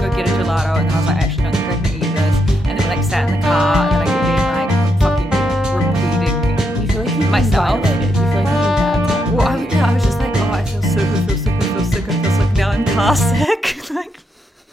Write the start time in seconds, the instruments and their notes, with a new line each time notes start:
Already playing: clean electric guitar G3, trombone A#3
0.12 clean electric guitar A#3 D4, kick, closed hi-hat
0.26 fingered electric bass G1, clean electric guitar F3 G3 A#3 D4, snare, closed hi-hat, high conga, claves, shekere
0.43 fingered electric bass G1, snare, closed hi-hat, shekere
0.57 snare, closed hi-hat, high conga, shekere
0.74 clean electric guitar E3 A#3 D4, closed hi-hat, high conga, claves
0.89 clean electric guitar F3 D4, muted clean electric guitar stroke, open hi-hat, low conga, shekere
1.06 clean electric guitar F3, closed hi-hat, low conga, shekere
1.20 clean electric guitar D3, kick, closed hi-hat, high conga, claves, shekere
1.38 fingered electric bass G1, clean electric guitar A#3 D4, kick, closed hi-hat
1.53 clean electric guitar F3 A#3 D4, snare, closed hi-hat, high conga, shekere
1.70 fingered electric bass A#1, clean electric guitar D3, snare, closed hi-hat, shekere
1.84 kick, snare, closed hi-hat, high conga, claves, shekere
2.01 clean electric guitar E3 A#3 D4, snare, closed hi-hat
2.16 fingered electric bass G2, clean electric guitar F3 D4, muted clean electric guitar stroke, snare, open hi-hat, claves, shekere
2.33 clean electric guitar D3, kick, snare, closed hi-hat, shekere
2.48 fingered electric bass G1, clean electric guitar G3, kick, snare, closed hi-hat, high conga, low conga, shekere
2.64 clean electric guitar A#3 D4, kick, closed hi-hat
2.78 fingered electric bass G1, clean electric guitar F3 A#3 D4, muted clean electric guitar stroke, snare, closed hi-hat, high conga, claves, shekere
2.96 fingered electric bass G1, clean electric guitar D3, shekere
3.10 trombone A#3, muted clean electric guitar stroke, closed hi-hat, high conga, shekere
3.28 clean electric guitar A#3 D4, closed hi-hat, high conga, claves
3.42 clean electric guitar F3 A#3 D4, trombone D4, open hi-hat, low conga, shekere
3.59 closed hi-hat, low conga, shekere
3.74 clean electric guitar F3, kick, closed hi-hat, high conga, claves, shekere
3.91 fingered electric bass G1, clean electric guitar F3 A#3 D4, kick, snare, closed hi-hat
4.05 clean electric guitar F3 A#3 D4, trombone C4, snare, closed hi-hat, high conga, shekere
4.22 fingered electric bass A#1, clean electric guitar E3, snare, closed hi-hat, shekere
4.37 kick, snare, closed hi-hat, high conga, claves, shekere
4.53 clean electric guitar A#3 D4, closed hi-hat, high conga
4.68 fingered electric bass G2, clean electric guitar F3 A#3 D4, trombone A#3, open hi-hat, claves, shekere
4.87 closed hi-hat, shekere
5.01 fingered electric bass G1, clean electric guitar G3, trombone D4, kick, closed hi-hat, high conga, low conga, shekere
5.16 clean electric guitar A#3 D4, kick, closed hi-hat
5.31 fingered electric bass G1, clean electric guitar F3 G3 A#3 D4, trombone C4, snare, closed hi-hat, high conga, claves, shekere
5.50 fingered electric bass G1, snare, closed hi-hat, shekere
5.64 closed hi-hat, high conga, shekere
5.79 clean electric guitar E3 A#3 D4, closed hi-hat, high conga, claves
5.93 clean electric guitar F3 A#3 D4, trombone A#3, snare, open hi-hat, low conga, shekere
6.12 clean electric guitar F3, closed hi-hat, shekere
6.26 clean electric guitar D3, kick, closed hi-hat, claves, shekere
6.43 fingered electric bass G1, clean electric guitar A#3 D4, kick, closed hi-hat
6.57 clean electric guitar F3 A#3, muted fingered electric bass stroke, snare, closed hi-hat, high conga, shekere
6.75 fingered electric bass A#1, clean electric guitar D3, closed hi-hat, shekere
6.89 kick, closed hi-hat, high conga, claves, shekere
7.06 clean electric guitar E3 A#3 D4, snare, closed hi-hat
7.20 fingered electric bass G2, clean electric guitar F3 A#3 D4, snare, open hi-hat, claves, shekere
7.38 clean electric guitar D3, kick, snare, closed hi-hat, shekere
7.52 fingered electric bass G1, clean electric guitar G3, kick, closed hi-hat, high conga, low conga, shekere
7.68 clean electric guitar A#3 D4, kick, closed hi-hat
7.83 fingered electric bass G1, clean electric guitar E3 F3 A#3 D4, snare, closed hi-hat, high conga, claves, shekere
8.00 fingered electric bass G1, clean electric guitar D3, snare, shekere
8.14 clean electric guitar E3, trombone A#3, closed hi-hat, high conga, shekere
8.31 clean electric guitar A#3 D4, closed hi-hat, high conga, claves
8.44 clean electric guitar F3 A#3 D4, trombone D4, open hi-hat, low conga, shekere
8.62 closed hi-hat, shekere
8.77 clean electric guitar F3, kick, closed hi-hat, claves, shekere
8.94 fingered electric bass G1, clean electric guitar F3 A#3 D4, kick, closed hi-hat
9.07 clean electric guitar F3 A#3 D4, trombone D4, muted fingered electric bass stroke, snare, closed hi-hat, high conga, shekere
9.25 fingered electric bass A#1, clean electric guitar E3, closed hi-hat, shekere
9.38 trombone C4, kick, closed hi-hat, claves, shekere
9.42 high conga
9.56 clean electric guitar A#3 D4, closed hi-hat
9.69 fingered electric bass G2, clean electric guitar F3 A#3 D4, trombone A#3, open hi-hat, claves, shekere
9.88 closed hi-hat, shekere
10.03 fingered electric bass G1, clean electric guitar G3, kick, closed hi-hat, high conga, low conga, shekere
10.20 clean electric guitar A#3 D4, kick, closed hi-hat
10.34 fingered electric bass G1, clean electric guitar F3 G3 A#3 D4, snare, closed hi-hat, high conga, claves, shekere
10.51 fingered electric bass G1, snare, closed hi-hat, shekere
10.65 closed hi-hat, high conga, shekere
10.83 clean electric guitar E3 A#3 D4, closed hi-hat, high conga, claves
10.98 clean electric guitar F3 A#3 D4, snare, open hi-hat, low conga, shekere
11.15 clean electric guitar F3, closed hi-hat, shekere
11.29 clean electric guitar D3, kick, closed hi-hat, high conga, claves, shekere
11.46 fingered electric bass G1, clean electric guitar A#3 D4, kick, closed hi-hat
11.61 clean electric guitar F3 A#3 D4, snare, closed hi-hat, high conga, shekere
11.78 fingered electric bass A#1, clean electric guitar F3, snare, closed hi-hat, shekere
11.92 kick, snare, closed hi-hat, high conga, claves, shekere
12.09 clean electric guitar E3 A#3 D4, snare, closed hi-hat
12.23 fingered electric bass G2, clean electric guitar F3 A#3 D4, open hi-hat, claves, shekere
12.40 kick, snare, closed hi-hat, shekere
12.55 fingered electric bass G1, clean electric guitar G3, kick, closed hi-hat, high conga, low conga, shekere
12.72 clean electric guitar A#3 D4, kick, closed hi-hat
12.86 fingered electric bass G1, clean electric guitar F3 G3 A#3 D4, snare, closed hi-hat, high conga, claves, shekere
13.03 fingered electric bass G1, clean electric guitar D3, snare, shekere
13.18 clean electric guitar E3, trombone A#3, snare, closed hi-hat, shekere
13.34 clean electric guitar A#3 D4, closed hi-hat, high conga, claves